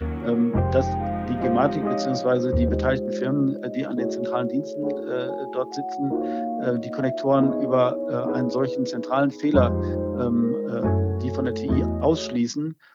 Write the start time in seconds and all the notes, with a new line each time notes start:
Already playing: D#3 F#3 A#3 C#4 D#4 F4 F#4 A#4 C#5
0.54 F1 C3 F3 G#3 D#4 F4 G4
0.58 C5 G5
1.00 F5
1.40 G#3 D#4 F4 G4
1.44 C5
1.83 G#3 D#4 F4 G4 C#5
1.87 D#5
2.28 C5
2.53 D#2
2.68 G#3 D#4 F4 G4 C5
2.72 D#5
3.14 C#5
3.58 D#5
3.94 A3 D#5
3.98 E4 F#4 G#4 C#5
4.82 A3 E4 F#4 G#4
4.86 C#5
5.29 G#5
5.72 F#5
6.10 A#3 D#4 F4 F#4 F5
6.15 C5
6.21 C#5
6.58 D#5
7.00 E5
7.39 B3 D#4 E4 G#4 D#5
7.43 C5
7.50 C#5
7.86 C#5
8.25 B3 D#4 E4 G#4
8.29 B4
8.54 B4
9.54 F2 G3 D#4 F4 G4
9.58 G#3 C5
10.42 A#4
10.82 F#2 A3 E4 F#4 A4 G#5
10.87 C#5
11.68 E2 A3 E4 F#4 G#4
11.72 D#5
12.14 C#5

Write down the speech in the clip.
ähm, dass die Gematik bzw. die beteiligten Firmen, äh, die an den zentralen Diensten äh, dort sitzen, äh, die Konnektoren über einen solchen zentralen Fehler ähm, die von der TI ausschließen